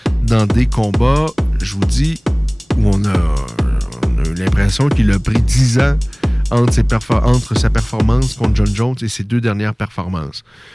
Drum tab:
HH |x-xxx-xxx-xxx-xx|x-xxx-xxx-xxx-xx|x-xxx-xxx-xxx-xx|x-xxx-xxx-xxx-xx|
BD |o---o---o---o---|o---o---o---o---|o---o---o---o---|o---o---o---o---|

HH |x-oxx-oxx-oxx-ox|
BD |o---o---o---o---|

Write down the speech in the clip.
dans des combats, je vous dis, où on a, on a eu l'impression qu'il a pris dix ans entre, ses entre sa performance contre John Jones et ses deux dernières performances.